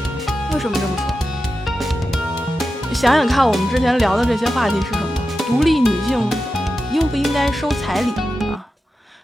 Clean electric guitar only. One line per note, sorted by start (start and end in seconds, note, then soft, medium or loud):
0.00 0.27 A#4 medium
0.28 0.73 G#4 medium
0.74 0.97 F#4 medium
0.98 1.21 G#4 medium
1.21 1.66 F#4 medium
1.67 2.13 A#4 medium
2.14 2.60 A#4 medium
2.60 2.83 G#4 medium
2.83 3.06 A#4 medium
3.06 3.53 G#4 medium
3.53 3.99 B4 medium
4.00 4.45 A#4 medium
4.46 4.68 G#4 medium
4.69 4.92 A#4 medium
4.93 5.39 G#4 medium
5.39 5.85 B4 medium
5.86 6.31 G#4 medium
6.31 6.55 F#4 medium
6.55 6.78 G#4 medium
6.78 7.24 F#4 medium
7.25 7.70 B4 medium
7.71 8.17 G#4 medium
8.18 8.41 F#4 medium
8.41 8.57 G#4 medium